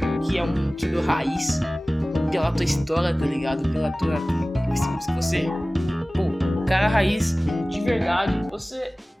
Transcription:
0.02 D#2 E3 C#4 D#4 G4
0.29 A#1
0.43 E3 C#4 D#4 A#4
0.56 C#2
0.70 E4, muted slap bass stroke
0.82 D#2 D#4 G4
0.98 A4
1.09 D#3 E3 C#4 D#4 A#4
1.14 A#4
1.27 G5
1.35 F#5, muted slap bass stroke
1.49 D#2 D#5
1.61 D#2 E5
1.76 G4
1.88 D#2 D#4 A#4
2.00 E3 C#4 D#4 G4 C#5
2.14 D#2 E3 C#4 D#4 A#4 D#5
2.28 G5
2.43 A#1
2.55 E3 C#4 D#4 A#4
2.69 C#2
2.83 muted slap bass stroke
2.93 D#2 D#4 G4
3.20 D#3 E3 C#4 D#4 G4
3.50 muted slap bass stroke
3.64 D#2
3.76 D#2 D#5
3.84 G5
3.94 A#5
4.01 E2 F#3 C#4 E4 G#4 C#6
4.15 B5
4.28 E2 A#5
4.42 C#5
4.55 B1 E5
4.67 F#3 C#4 E4 G#4
4.71 G#5
4.81 C#2 A#5
4.96 G#5, muted slap bass stroke
5.08 E2 E4 F#4 F#5
5.23 E5
5.34 E3 F#3 C#4 E4 G#4 D#5
5.47 B4
5.55 G#4
5.61 E4, muted slap bass stroke
5.75 E2 F#4
5.88 E2
5.93 G#4
6.02 A#4
6.09 G#4
6.14 E2 E4 F#4 G#4
6.28 F#3 C#4 E4 G#4
6.34 A#4
6.40 E2 F#3 C#4 E4 G#4
6.45 B4
6.57 A#4
6.67 B1 C#5
6.81 F#3 C#4 E4 A#4 D5
6.94 C#2 D#5
7.08 B4, muted slap bass stroke
7.20 E2 E4 G#4
7.46 E3 F#3 C#4 E4 G#4 F#5
7.74 D#5, muted slap bass stroke
7.88 E2
8.01 E2 E5
8.26 A1 F#3 B3 C#4 A4 F#5

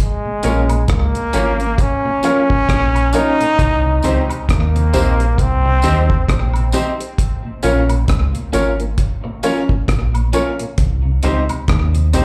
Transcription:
0.01 G#3
0.25 A#2
0.43 A#1 F3 A#3 C#4 F4 A#4 C#5, closed hi-hat, tambourine
0.69 A#2, closed hi-hat, high woodblock
0.88 C#2 A#3, kick, cross-stick, closed hi-hat
1.15 A#2, closed hi-hat
1.33 G#1 F3 A#3 C#4 F4 A#4 C#5, closed hi-hat, tambourine
1.60 A#3 C#4, closed hi-hat
1.78 C#4, kick, closed hi-hat
2.05 A#2, muted clean electric guitar stroke
2.23 F3 A#3 C#4 F4 A#4 C#5, closed hi-hat, tambourine
2.50 A#2, kick
2.69 A#1, kick, cross-stick, closed hi-hat
2.95 A#2, closed hi-hat, high woodblock
3.13 F3 A#3 C#4 D#4 F4 A#4 C#5, closed hi-hat, tambourine
3.40 A#2 A#4 C#5, muted clean electric guitar stroke, closed hi-hat
3.59 C2, kick, closed hi-hat
3.85 C3
4.03 C#2 D#3 G3 C4 D#4 G4 C5, closed hi-hat, tambourine
4.30 C3, closed hi-hat, high woodblock
4.49 D#2 A#3, kick, cross-stick, closed hi-hat
4.75 C3, closed hi-hat
4.93 A#1 D#3 G3 C4 D#4 G4 C5, closed hi-hat, tambourine
5.20 G3 C4, closed hi-hat
5.38 C2 C4, kick, closed hi-hat
5.65 C3, muted clean electric guitar stroke
5.82 D#2 D#3 G3 C4 D#4 G4 C5, closed hi-hat, tambourine
6.10 C3, kick
6.29 A#1, kick, cross-stick, closed hi-hat
6.53 C3, closed hi-hat, high woodblock
6.72 D#3 G3 C4 D#4 G4 C5, closed hi-hat, tambourine
7.00 G4 C5, closed hi-hat
7.18 kick, closed hi-hat
7.45 A#2
7.63 A#1 F3 A#3 C#4 F4 A#4 C#5, closed hi-hat, tambourine
7.89 A#2, closed hi-hat, high woodblock
8.08 C#2, kick, cross-stick, closed hi-hat
8.35 A#2, closed hi-hat
8.53 G#1 F3 A#3 C#4 F4 A#4 C#5, closed hi-hat, tambourine
8.80 A#3 C#4, closed hi-hat
8.98 kick, closed hi-hat
9.24 A#2, muted clean electric guitar stroke
9.43 F3 A#3 C#4 F4 A#4 C#5, closed hi-hat, tambourine
9.69 A#2, kick
9.88 A#1, kick, cross-stick, closed hi-hat
10.14 A#2, closed hi-hat, high woodblock
10.33 F3 A#3 C#4 F4 A#4 C#5, closed hi-hat, tambourine
10.59 A#2 A#4 C#5, muted clean electric guitar stroke, closed hi-hat
10.78 C2, kick, closed hi-hat
11.05 C3
11.23 C#2 D#3 G3 C4 D#4 G4 C5, closed hi-hat, tambourine
11.49 C3, closed hi-hat, high woodblock
11.68 D#2, kick, cross-stick, closed hi-hat
11.95 C3, closed hi-hat
12.13 A#1 D#3 G3 C4 D#4 G4 C5, closed hi-hat, tambourine

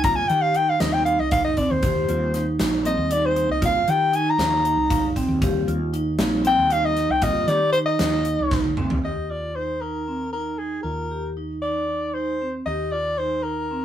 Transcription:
Already playing: C2
0.03 G3 A#3 C4 F4 A#5, kick, closed hi-hat
0.16 G#5
0.28 D#3 G4 G5, closed hi-hat
0.42 F5
0.54 D#4 G5, closed hi-hat
0.70 F5
0.80 D#2 G3 A#3 C4 D#4 F4 D#5, snare, closed hi-hat
0.93 G5
1.05 D#4 F5, closed hi-hat
1.20 C2 D#5
1.31 D#4 F5, kick, closed hi-hat
1.45 D#5
1.57 C4 D5, kick, closed hi-hat
1.71 D#2 C5
1.83 G4, kick, closed hi-hat
2.08 D#2 G3 A#3 C4 F4, closed hi-hat
2.34 D#4, snare, closed hi-hat
2.59 A#1 D#4, snare, closed hi-hat
2.85 G3 A#3 C4 F4 D#5, closed hi-hat
2.97 D#2
3.11 D#4 D5, closed hi-hat
3.26 C5
3.36 D#4, closed hi-hat
3.49 C2 D#5
3.61 G3 A#3 C4 F4, kick, closed hi-hat
3.65 F5
3.87 D#3 G4 G5, closed hi-hat
4.13 D#4 G#5, closed hi-hat
4.30 A#5
4.38 D#2 D#4, snare, closed hi-hat
4.65 D#4, closed hi-hat
4.77 C2
4.90 D#4 F5, kick, closed hi-hat
5.16 C4 G5, kick, closed hi-hat
5.28 D#2
5.42 G3 A#3 C4 F4 G4, kick, closed hi-hat
5.68 D#2 F4, closed hi-hat
5.93 D#4, closed hi-hat
6.19 A#1 G3 A#3 C4 D#4 F4, snare, closed hi-hat
6.45 C4 G5, closed hi-hat
6.58 D#2
6.70 D#4 F5, closed hi-hat
6.85 D#5
6.96 D#4, snare, closed hi-hat
7.09 C2 G5
7.22 G3 A#3 C4 F4 D#5, kick, closed hi-hat
7.47 D#3 G4 D5, snare, closed hi-hat
7.73 D#4 C5, closed hi-hat
7.86 D#5
7.99 D#2 D#4, snare, closed hi-hat
8.25 D#4, closed hi-hat
8.39 C2
8.51 D#4, kick, snare
8.64 high tom
8.77 C4, mid tom
8.90 D#2, floor tom
9.03 D#2 G4 D#5
9.30 F4 D5
9.55 D#4 C5
9.81 D#4 A#4
10.08 C4
10.33 D#4 A#4
10.58 D#4 G#4
10.83 D#2 F4 A#4
11.11 G4
11.37 D#4
11.62 D#4 D5
11.89 D#4
12.14 D#4 C5
12.41 C4
12.66 D#2 G4 D#5
12.92 F4 D5
13.18 D#4 C5
13.43 D#4 A#4
13.71 C4

